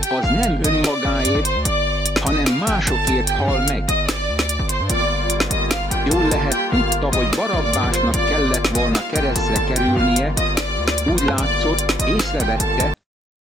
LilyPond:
<<
  \new Staff \with { instrumentName = "Violin section" } { \time 4/4 \key g \minor \tempo 4 = 148 <g' g''>8 <f'' f'''>8 r8 <ees'' ees'''>8 <d'' d'''>8. <d'' d'''>8. <c'' c'''>8 | <d'' d'''>4 r8 <ees'' ees'''>8 <f'' f'''>8 <g' g''>8 <a' a''>4 | <g' g''>8 <f'' f'''>8 r8 <ees'' ees'''>8 <d'' d'''>8. <d'' d'''>8. <c'' c'''>8 | <d'' d'''>4 r8 <ees'' ees'''>8 <f'' f'''>8 <g' g''>8 <a' a''>4 |
<g' g''>8 <f'' f'''>8 r8 <ees'' ees'''>8 <d'' d'''>8. <d'' d'''>8. <c'' c'''>8 | <d'' d'''>4 r8 <ees'' ees'''>8 <f'' f'''>8 <g' g''>8 <a' a''>4 | <g' g''>8 <f'' f'''>8 r8 <ees'' ees'''>8 <d'' d'''>8. <d'' d'''>8. <c'' c'''>8 | <d'' d'''>4 r8 <ees'' ees'''>8 <f'' f'''>8 <g' g''>8 <a' a''>4 | }
  \new Staff \with { instrumentName = "Accordion" } { \time 4/4 \key g \minor r1 | r1 | r1 | <g f'>1~ |
<g f'>1 | <g f'>1~ | <g f'>1~ | <g f'>1 | }
  \new Staff \with { instrumentName = "Accordion" } { \time 4/4 \key g \minor r1 | r1 | r1 | bes1~ |
bes1~ | bes1~ | bes1~ | bes1 | }
  \new Staff \with { instrumentName = "808-style bass" } { \clef bass \time 4/4 \key g \minor r8 g,,4 g,,8 r8 g,,8 g,16 g,,8 d,16 | g,,4. g,,8 r8 g,,8 g,,8 g,,8~ | g,,16 g,16 g,,4 g,,4 d,8. g,,8 g,16 | g,,4. g,,4 g,,8 g,,8 g,,8 |
r8 g,,4 g,,8 r8 g,,8 g,16 g,,8 d,16 | g,,4. g,,8 r8 g,,8 g,,8 g,,8~ | g,,16 g,16 g,,4 g,,4 d,8. g,,8 g,16 | g,,4. g,,4 g,,8 g,,8 g,,8 | }
  \new DrumStaff \with { instrumentName = "Drums" } \drummode { \time 4/4 hh4 hh8 hh8 <hh sn>4 hh8 hh8 | hh4 hh16 sn16 hh8 <hh sn>8 hh8 hh8 hh8 | hh4 hh8 hh8 <hh sn>8. sn16 hh8 hh8 | hh4 hh16 sn16 hh8 <hh sn>8 hh8 hh8 hh8 |
hh4 hh8 hh8 <hh sn>4 hh8 hh8 | hh4 hh16 sn16 hh8 <hh sn>8 hh8 hh8 hh8 | hh4 hh8 hh8 <hh sn>8. sn16 hh8 hh16 ss16 | hh4 hh16 sn16 hh8 <hh sn>8 hh8 hh8 hh8 | }
>>